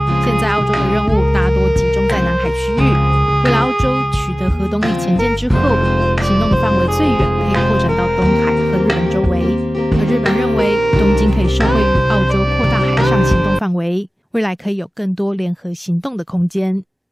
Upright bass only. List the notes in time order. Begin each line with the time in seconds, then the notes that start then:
Already playing: C#2
0.58 C2
1.07 C#2
1.76 C2
2.78 C#2
3.28 C#2
3.80 C#2
4.48 D#2
5.16 G1
5.50 F1
6.51 F1
7.19 F1
8.22 D#2
9.24 D#2
9.92 D#2
10.60 A#1
10.93 C2
11.95 C2
12.64 C2
13.31 G1